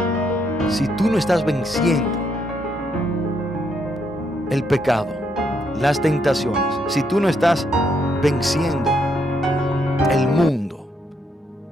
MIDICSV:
0, 0, Header, 1, 2, 480
1, 0, Start_track
1, 0, Key_signature, -5, "major"
1, 0, Tempo, 585366
1, 502, Time_signature, 4, 2, 24, 8
1, 1931, Tempo, 601805
1, 5291, Tempo, 580271
1, 6731, Tempo, 565504
1, 8582, End_track
2, 0, Start_track
2, 0, Title_t, "Grand piano"
2, 0, Program_c, 0, 0
2, 0, Control_c, 0, 64, 127
2, 0, Note_on_c, 0, 30, 75
2, 0, Note_on_c, 0, 42, 81
2, 0, Note_on_c, 0, 54, 66
2, 0, Note_on_c, 0, 56, 99
2, 0, Note_on_c, 0, 58, 108
2, 0, Note_on_c, 0, 63, 64
2, 0, Note_on_c, 0, 70, 74
2, 0, Note_on_c, 0, 75, 68
2, 0, Note_on_c, 0, 82, 81
2, 120, Note_off_c, 0, 75, 0
2, 120, Note_on_c, 0, 75, 89
2, 196, Note_off_c, 0, 82, 0
2, 243, Note_off_c, 0, 70, 0
2, 243, Note_on_c, 0, 70, 83
2, 324, Note_off_c, 0, 75, 0
2, 372, Note_off_c, 0, 63, 0
2, 372, Note_on_c, 0, 63, 76
2, 447, Note_off_c, 0, 70, 0
2, 465, Note_off_c, 0, 42, 0
2, 478, Note_off_c, 0, 63, 0
2, 487, Note_on_c, 0, 32, 84
2, 490, Note_on_c, 0, 63, 108
2, 491, Note_off_c, 0, 58, 0
2, 495, Note_on_c, 0, 44, 70
2, 518, Control_c, 0, 64, 0
2, 520, Note_off_c, 0, 54, 0
2, 523, Note_off_c, 0, 56, 0
2, 524, Note_off_c, 0, 30, 0
2, 610, Note_off_c, 0, 63, 0
2, 622, Note_on_c, 0, 63, 61
2, 657, Control_c, 0, 64, 127
2, 729, Note_on_c, 0, 68, 72
2, 812, Note_off_c, 0, 63, 0
2, 847, Note_on_c, 0, 72, 73
2, 923, Note_off_c, 0, 68, 0
2, 972, Note_on_c, 0, 80, 78
2, 1041, Note_off_c, 0, 72, 0
2, 1087, Note_on_c, 0, 75, 74
2, 1163, Note_off_c, 0, 80, 0
2, 1198, Note_on_c, 0, 72, 65
2, 1279, Note_off_c, 0, 75, 0
2, 1317, Note_on_c, 0, 68, 57
2, 1394, Note_off_c, 0, 72, 0
2, 1412, Note_off_c, 0, 32, 0
2, 1416, Note_off_c, 0, 44, 0
2, 1426, Note_on_c, 0, 58, 108
2, 1436, Note_on_c, 0, 34, 89
2, 1442, Note_off_c, 0, 68, 0
2, 1464, Control_c, 0, 64, 0
2, 1558, Note_on_c, 0, 61, 54
2, 1602, Control_c, 0, 64, 127
2, 1680, Note_on_c, 0, 68, 69
2, 1756, Note_off_c, 0, 61, 0
2, 1799, Note_on_c, 0, 73, 64
2, 1878, Note_off_c, 0, 68, 0
2, 1921, Note_on_c, 0, 80, 66
2, 1997, Note_off_c, 0, 73, 0
2, 2039, Note_on_c, 0, 73, 78
2, 2116, Note_off_c, 0, 80, 0
2, 2160, Note_on_c, 0, 68, 71
2, 2235, Note_off_c, 0, 73, 0
2, 2277, Note_on_c, 0, 61, 67
2, 2356, Note_off_c, 0, 68, 0
2, 2373, Note_off_c, 0, 34, 0
2, 2393, Note_on_c, 0, 53, 89
2, 2397, Note_off_c, 0, 58, 0
2, 2401, Note_on_c, 0, 32, 63
2, 2403, Note_off_c, 0, 61, 0
2, 2425, Control_c, 0, 64, 0
2, 2527, Note_on_c, 0, 63, 58
2, 2578, Control_c, 0, 64, 127
2, 2642, Note_on_c, 0, 68, 57
2, 2724, Note_off_c, 0, 63, 0
2, 2756, Note_on_c, 0, 72, 58
2, 2842, Note_off_c, 0, 68, 0
2, 2875, Note_on_c, 0, 51, 67
2, 2882, Note_on_c, 0, 80, 61
2, 2888, Note_off_c, 0, 53, 0
2, 2959, Note_off_c, 0, 72, 0
2, 3013, Note_on_c, 0, 75, 65
2, 3082, Note_off_c, 0, 80, 0
2, 3126, Note_on_c, 0, 72, 59
2, 3207, Note_off_c, 0, 75, 0
2, 3252, Note_on_c, 0, 68, 50
2, 3324, Note_off_c, 0, 72, 0
2, 3345, Note_off_c, 0, 32, 0
2, 3371, Note_on_c, 0, 39, 59
2, 3448, Note_off_c, 0, 68, 0
2, 3499, Note_on_c, 0, 63, 59
2, 3569, Note_off_c, 0, 39, 0
2, 3615, Note_on_c, 0, 68, 60
2, 3694, Note_off_c, 0, 63, 0
2, 3735, Note_on_c, 0, 72, 64
2, 3812, Note_off_c, 0, 68, 0
2, 3853, Note_off_c, 0, 51, 0
2, 3856, Note_on_c, 0, 80, 59
2, 3932, Note_off_c, 0, 72, 0
2, 3982, Note_on_c, 0, 75, 63
2, 4053, Note_off_c, 0, 80, 0
2, 4099, Note_on_c, 0, 72, 63
2, 4175, Note_off_c, 0, 75, 0
2, 4217, Note_on_c, 0, 68, 64
2, 4292, Note_off_c, 0, 72, 0
2, 4327, Note_off_c, 0, 68, 0
2, 4328, Note_on_c, 0, 80, 86
2, 4336, Note_on_c, 0, 37, 74
2, 4337, Note_on_c, 0, 77, 78
2, 4339, Note_on_c, 0, 68, 79
2, 4358, Control_c, 0, 64, 0
2, 4451, Note_on_c, 0, 44, 64
2, 4508, Control_c, 0, 64, 127
2, 4567, Note_on_c, 0, 61, 69
2, 4642, Note_off_c, 0, 44, 0
2, 4682, Note_on_c, 0, 65, 73
2, 4759, Note_off_c, 0, 61, 0
2, 4790, Note_off_c, 0, 68, 0
2, 4802, Note_on_c, 0, 68, 75
2, 4875, Note_off_c, 0, 65, 0
2, 4925, Note_on_c, 0, 65, 76
2, 4997, Note_off_c, 0, 68, 0
2, 5044, Note_on_c, 0, 61, 71
2, 5121, Note_off_c, 0, 65, 0
2, 5161, Note_on_c, 0, 44, 62
2, 5240, Note_off_c, 0, 61, 0
2, 5257, Note_off_c, 0, 77, 0
2, 5270, Note_on_c, 0, 85, 107
2, 5271, Note_off_c, 0, 80, 0
2, 5281, Note_on_c, 0, 61, 76
2, 5283, Note_on_c, 0, 80, 94
2, 5285, Note_on_c, 0, 73, 95
2, 5360, Note_off_c, 0, 44, 0
2, 5408, Note_on_c, 0, 65, 64
2, 5481, Note_off_c, 0, 61, 0
2, 5531, Note_on_c, 0, 68, 75
2, 5604, Note_off_c, 0, 65, 0
2, 5649, Note_on_c, 0, 65, 72
2, 5725, Note_off_c, 0, 68, 0
2, 5768, Note_on_c, 0, 61, 70
2, 5843, Note_off_c, 0, 65, 0
2, 5891, Note_on_c, 0, 44, 77
2, 5962, Note_off_c, 0, 61, 0
2, 6013, Note_on_c, 0, 61, 78
2, 6083, Note_off_c, 0, 44, 0
2, 6129, Note_on_c, 0, 44, 72
2, 6204, Note_off_c, 0, 61, 0
2, 6215, Note_off_c, 0, 80, 0
2, 6216, Note_off_c, 0, 37, 0
2, 6216, Note_off_c, 0, 73, 0
2, 6241, Note_off_c, 0, 85, 0
2, 6247, Note_on_c, 0, 30, 88
2, 6248, Note_on_c, 0, 82, 110
2, 6250, Note_off_c, 0, 44, 0
2, 6254, Note_on_c, 0, 42, 77
2, 6254, Note_on_c, 0, 70, 78
2, 6258, Note_on_c, 0, 78, 76
2, 6265, Control_c, 0, 64, 0
2, 6372, Note_on_c, 0, 49, 65
2, 6381, Control_c, 0, 64, 127
2, 6487, Note_on_c, 0, 61, 71
2, 6564, Note_off_c, 0, 49, 0
2, 6603, Note_on_c, 0, 49, 74
2, 6681, Note_off_c, 0, 61, 0
2, 6727, Note_on_c, 0, 65, 73
2, 6799, Note_off_c, 0, 49, 0
2, 6847, Note_on_c, 0, 61, 88
2, 6922, Note_off_c, 0, 65, 0
2, 6966, Note_on_c, 0, 49, 77
2, 7042, Note_off_c, 0, 61, 0
2, 7091, Note_on_c, 0, 61, 70
2, 7162, Note_off_c, 0, 49, 0
2, 7180, Note_off_c, 0, 70, 0
2, 7182, Note_off_c, 0, 78, 0
2, 7202, Note_on_c, 0, 80, 113
2, 7206, Note_on_c, 0, 49, 81
2, 7206, Note_on_c, 0, 68, 80
2, 7211, Note_off_c, 0, 82, 0
2, 7284, Note_off_c, 0, 61, 0
2, 7333, Note_on_c, 0, 61, 75
2, 7402, Note_off_c, 0, 49, 0
2, 7446, Note_on_c, 0, 65, 84
2, 7526, Note_off_c, 0, 61, 0
2, 7570, Note_on_c, 0, 61, 73
2, 7642, Note_off_c, 0, 65, 0
2, 7657, Note_off_c, 0, 68, 0
2, 7684, Note_on_c, 0, 78, 112
2, 7689, Note_off_c, 0, 80, 0
2, 7691, Note_on_c, 0, 49, 83
2, 7692, Note_on_c, 0, 73, 85
2, 7697, Note_on_c, 0, 66, 86
2, 7764, Note_off_c, 0, 61, 0
2, 7814, Note_on_c, 0, 61, 86
2, 7885, Note_off_c, 0, 49, 0
2, 7925, Note_on_c, 0, 49, 88
2, 8006, Note_off_c, 0, 61, 0
2, 8051, Note_on_c, 0, 61, 80
2, 8121, Note_off_c, 0, 49, 0
2, 8137, Note_off_c, 0, 30, 0
2, 8138, Note_off_c, 0, 73, 0
2, 8140, Note_off_c, 0, 42, 0
2, 8141, Note_off_c, 0, 66, 0
2, 8157, Note_on_c, 0, 79, 104
2, 8160, Note_on_c, 0, 31, 83
2, 8167, Note_on_c, 0, 43, 81
2, 8168, Note_off_c, 0, 78, 0
2, 8169, Note_on_c, 0, 67, 82
2, 8170, Note_on_c, 0, 75, 91
2, 8172, Note_off_c, 0, 61, 0
2, 8188, Control_c, 0, 64, 0
2, 8284, Note_on_c, 0, 55, 65
2, 8335, Control_c, 0, 64, 127
2, 8403, Note_on_c, 0, 58, 78
2, 8479, Note_off_c, 0, 55, 0
2, 8524, Note_on_c, 0, 61, 84
2, 8582, Note_off_c, 0, 31, 0
2, 8582, Note_off_c, 0, 43, 0
2, 8582, Note_off_c, 0, 58, 0
2, 8582, Note_off_c, 0, 61, 0
2, 8582, Note_off_c, 0, 67, 0
2, 8582, Note_off_c, 0, 75, 0
2, 8582, Note_off_c, 0, 79, 0
2, 8582, End_track
0, 0, End_of_file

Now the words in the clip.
si tú no estás venciendo el pecado, las tentaciones, si tú no estás venciendo el mundo,